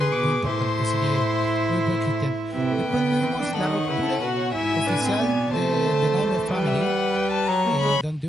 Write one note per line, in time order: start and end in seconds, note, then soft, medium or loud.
0.00 0.12 D3 medium
0.00 0.48 G#4 medium
0.00 0.46 B4 medium
0.00 0.14 C6 medium
0.12 0.47 B2 medium
0.12 0.46 D6 medium
0.47 2.16 A2 medium
0.47 2.53 E4 medium
0.47 2.16 C5 medium
0.47 2.16 C6 medium
2.53 2.85 C3 medium
2.53 2.73 E4 medium
2.53 3.55 B4 medium
2.53 3.55 G5 medium
2.71 2.88 A3 medium
2.87 3.23 D3 medium
2.87 3.21 B3 medium
3.21 3.55 E3 medium
3.21 3.28 C4 medium
3.39 3.55 D4 medium
3.53 3.90 D#3 medium
3.53 3.88 D#4 medium
3.53 3.71 A4 medium
3.53 4.53 F#5 medium
3.71 3.89 C#5 medium
3.88 4.21 C#3 medium
3.88 4.20 E4 medium
3.88 4.04 B4 medium
4.04 4.21 A4 medium
4.21 4.55 B2 medium
4.21 4.53 F#4 medium
4.21 4.28 B4 medium
4.37 4.52 C#5 medium
4.53 4.89 G#2 medium
4.53 4.86 E4 medium
4.53 4.88 E5 medium
4.53 5.50 G#5 medium
4.87 5.21 A2 medium
4.87 5.02 D4 medium
4.87 5.21 B4 medium
5.03 5.19 C4 medium
5.19 5.54 B2 medium
5.19 5.55 B3 medium
5.19 5.52 D5 medium
5.51 5.88 C3 medium
5.51 6.50 A3 medium
5.51 6.50 C5 medium
5.51 6.49 A5 medium
5.87 6.21 D3 medium
6.19 6.52 E3 medium
6.50 7.50 G3 medium
6.50 7.50 B4 medium
6.50 6.68 G5 medium
6.66 6.83 E5 medium
6.83 7.18 F#5 medium
7.16 7.31 G5 medium
7.32 7.48 A5 medium
7.47 7.65 F#3 medium
7.47 8.01 C#5 medium
7.47 7.79 A#5 medium
7.66 7.72 A#3 medium
7.80 7.98 G#3 medium
7.80 8.01 B5 loud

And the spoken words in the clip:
es muy importante. Así que muy bien, Cristian. Después tuvimos la ruptura oficial de The Nightmare Family, eh, donde